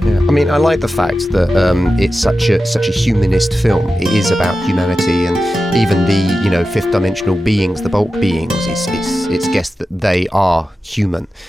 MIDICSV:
0, 0, Header, 1, 4, 480
1, 0, Start_track
1, 0, Key_signature, -1, "major"
1, 0, Tempo, 368777
1, 2413, Time_signature, 12, 3, 24, 8
1, 12501, End_track
2, 0, Start_track
2, 0, Title_t, "Steel-string acoustic guitar"
2, 0, Program_c, 0, 25
2, 5277, Note_on_c, 0, 72, 92
2, 5504, Note_off_c, 0, 72, 0
2, 5522, Note_on_c, 0, 70, 83
2, 5746, Note_off_c, 0, 70, 0
2, 5774, Note_on_c, 0, 69, 80
2, 6473, Note_off_c, 0, 69, 0
2, 6489, Note_on_c, 0, 69, 90
2, 6964, Note_on_c, 0, 67, 71
2, 6981, Note_off_c, 0, 69, 0
2, 7210, Note_off_c, 0, 67, 0
2, 7216, Note_on_c, 0, 65, 79
2, 7442, Note_off_c, 0, 65, 0
2, 7447, Note_on_c, 0, 67, 81
2, 7670, Note_off_c, 0, 67, 0
2, 7689, Note_on_c, 0, 65, 73
2, 7936, Note_off_c, 0, 65, 0
2, 7936, Note_on_c, 0, 64, 67
2, 8171, Note_off_c, 0, 64, 0
2, 8184, Note_on_c, 0, 65, 73
2, 9085, Note_off_c, 0, 65, 0
2, 11064, Note_on_c, 0, 72, 96
2, 11544, Note_off_c, 0, 72, 0
2, 11549, Note_on_c, 0, 69, 77
2, 12260, Note_off_c, 0, 69, 0
2, 12276, Note_on_c, 0, 69, 90
2, 12486, Note_off_c, 0, 69, 0
2, 12501, End_track
3, 0, Start_track
3, 0, Title_t, "Balafon"
3, 0, Program_c, 1, 12
3, 0, Note_on_c, 1, 72, 59
3, 25, Note_on_c, 1, 65, 70
3, 247, Note_off_c, 1, 65, 0
3, 263, Note_on_c, 1, 65, 78
3, 499, Note_off_c, 1, 72, 0
3, 506, Note_on_c, 1, 69, 66
3, 726, Note_off_c, 1, 65, 0
3, 742, Note_on_c, 1, 65, 75
3, 1196, Note_off_c, 1, 65, 0
3, 1212, Note_on_c, 1, 65, 64
3, 1221, Note_off_c, 1, 69, 0
3, 1441, Note_off_c, 1, 65, 0
3, 1456, Note_on_c, 1, 65, 69
3, 1923, Note_off_c, 1, 65, 0
3, 1938, Note_on_c, 1, 65, 75
3, 1940, Note_on_c, 1, 74, 64
3, 2179, Note_on_c, 1, 72, 62
3, 2413, Note_on_c, 1, 58, 82
3, 2415, Note_off_c, 1, 65, 0
3, 2654, Note_off_c, 1, 74, 0
3, 2655, Note_off_c, 1, 72, 0
3, 2892, Note_off_c, 1, 58, 0
3, 2902, Note_on_c, 1, 70, 65
3, 3126, Note_off_c, 1, 70, 0
3, 3141, Note_on_c, 1, 70, 70
3, 3376, Note_on_c, 1, 74, 67
3, 3599, Note_off_c, 1, 70, 0
3, 3614, Note_on_c, 1, 70, 74
3, 4077, Note_off_c, 1, 70, 0
3, 4091, Note_off_c, 1, 74, 0
3, 4093, Note_on_c, 1, 70, 60
3, 4316, Note_off_c, 1, 70, 0
3, 4331, Note_on_c, 1, 70, 76
3, 4790, Note_off_c, 1, 70, 0
3, 4806, Note_on_c, 1, 70, 70
3, 4808, Note_on_c, 1, 79, 58
3, 5053, Note_on_c, 1, 77, 59
3, 5285, Note_off_c, 1, 70, 0
3, 5291, Note_on_c, 1, 53, 80
3, 5511, Note_off_c, 1, 77, 0
3, 5526, Note_off_c, 1, 79, 0
3, 5527, Note_on_c, 1, 77, 53
3, 5767, Note_off_c, 1, 53, 0
3, 5768, Note_on_c, 1, 58, 64
3, 6008, Note_on_c, 1, 60, 77
3, 6243, Note_on_c, 1, 69, 60
3, 6245, Note_off_c, 1, 77, 0
3, 6471, Note_off_c, 1, 60, 0
3, 6486, Note_off_c, 1, 58, 0
3, 6486, Note_on_c, 1, 60, 72
3, 6964, Note_off_c, 1, 69, 0
3, 6965, Note_off_c, 1, 60, 0
3, 6968, Note_on_c, 1, 65, 60
3, 7204, Note_on_c, 1, 53, 69
3, 7663, Note_off_c, 1, 65, 0
3, 7665, Note_off_c, 1, 53, 0
3, 7679, Note_on_c, 1, 65, 59
3, 7680, Note_on_c, 1, 53, 72
3, 7926, Note_on_c, 1, 77, 59
3, 8162, Note_on_c, 1, 58, 75
3, 8164, Note_off_c, 1, 53, 0
3, 8403, Note_off_c, 1, 65, 0
3, 8403, Note_on_c, 1, 82, 61
3, 8407, Note_off_c, 1, 77, 0
3, 8645, Note_off_c, 1, 58, 0
3, 8650, Note_on_c, 1, 76, 62
3, 8889, Note_on_c, 1, 65, 81
3, 9127, Note_off_c, 1, 82, 0
3, 9134, Note_on_c, 1, 74, 63
3, 9359, Note_off_c, 1, 65, 0
3, 9371, Note_off_c, 1, 76, 0
3, 9375, Note_on_c, 1, 65, 70
3, 9854, Note_off_c, 1, 65, 0
3, 9854, Note_off_c, 1, 74, 0
3, 9862, Note_on_c, 1, 70, 61
3, 10100, Note_on_c, 1, 58, 67
3, 10567, Note_off_c, 1, 70, 0
3, 10571, Note_off_c, 1, 58, 0
3, 10583, Note_on_c, 1, 70, 59
3, 10587, Note_on_c, 1, 58, 74
3, 10819, Note_on_c, 1, 82, 55
3, 11063, Note_off_c, 1, 58, 0
3, 11067, Note_on_c, 1, 53, 79
3, 11299, Note_off_c, 1, 82, 0
3, 11302, Note_off_c, 1, 70, 0
3, 11306, Note_on_c, 1, 77, 60
3, 11544, Note_off_c, 1, 53, 0
3, 11549, Note_on_c, 1, 58, 69
3, 11787, Note_on_c, 1, 60, 78
3, 12025, Note_off_c, 1, 77, 0
3, 12025, Note_on_c, 1, 69, 64
3, 12257, Note_off_c, 1, 60, 0
3, 12268, Note_off_c, 1, 58, 0
3, 12273, Note_on_c, 1, 60, 75
3, 12501, Note_off_c, 1, 60, 0
3, 12501, Note_off_c, 1, 69, 0
3, 12501, End_track
4, 0, Start_track
4, 0, Title_t, "Upright bass"
4, 0, Program_c, 2, 32
4, 23, Note_on_c, 2, 29, 94
4, 220, Note_off_c, 2, 29, 0
4, 257, Note_on_c, 2, 41, 89
4, 849, Note_off_c, 2, 41, 0
4, 976, Note_on_c, 2, 29, 80
4, 1567, Note_off_c, 2, 29, 0
4, 1694, Note_on_c, 2, 29, 83
4, 2088, Note_off_c, 2, 29, 0
4, 2173, Note_on_c, 2, 36, 88
4, 2370, Note_off_c, 2, 36, 0
4, 2417, Note_on_c, 2, 34, 89
4, 2612, Note_off_c, 2, 34, 0
4, 2894, Note_on_c, 2, 34, 89
4, 3090, Note_off_c, 2, 34, 0
4, 3128, Note_on_c, 2, 46, 82
4, 3720, Note_off_c, 2, 46, 0
4, 3852, Note_on_c, 2, 34, 88
4, 4441, Note_off_c, 2, 34, 0
4, 4567, Note_on_c, 2, 34, 86
4, 4961, Note_off_c, 2, 34, 0
4, 5047, Note_on_c, 2, 41, 83
4, 5243, Note_off_c, 2, 41, 0
4, 12501, End_track
0, 0, End_of_file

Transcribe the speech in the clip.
Yeah, I mean, I like the fact that um, it's such a such a humanist film. It is about humanity, and even the you know fifth dimensional beings, the bulk beings. It's it's it's guessed that they are human.